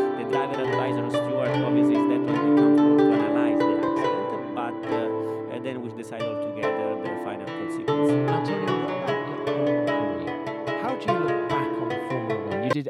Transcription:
lute
Already playing: C3 A3 G4
0.33 B4
0.54 A4
0.64 B2 G#3
0.70 D4 B4
1.14 D5
1.45 C3 A3
1.51 C4 D4
1.95 E4
2.28 D3 A3
2.33 B3 F4
2.57 G4
2.78 A4
2.98 G4
3.11 E3 D4
3.16 E4 G#4
3.60 B4
3.83 C5
3.96 A2 C4
4.01 E4 B4
4.83 A2 C4
4.89 E4 A4
6.20 D4
6.63 A3 C4 E4
7.05 F3
7.47 E3
7.88 D3 A4
8.09 C3
8.28 B2 G#4
8.48 D#3
8.68 E3 F#4
8.88 F#3
9.07 G#3 E4
9.47 A3 D4
9.67 B3
9.87 G#3 E4
10.27 B3
10.47 A3
10.67 G#3 E4
10.88 B3
11.08 A3 F4
11.28 G#3
11.50 A3 E4
11.90 B3
12.10 C4
12.30 A3
12.51 G3

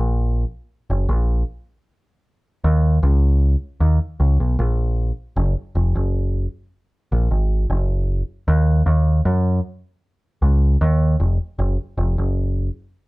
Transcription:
picked electric bass
Already playing: A#1
0.90 F#1
1.09 A#1
2.64 D#2
3.03 C#2
3.80 D#2
4.20 C#2
4.40 B1
4.59 A#1
5.36 F#1
5.75 F1
5.95 F#1
7.12 A#1
7.31 G#1
7.70 F#1
8.48 D#2
8.86 D#2
9.25 F#2
10.42 C#2
10.81 D#2
11.20 F1
11.59 F#1
11.98 F1
12.18 F#1

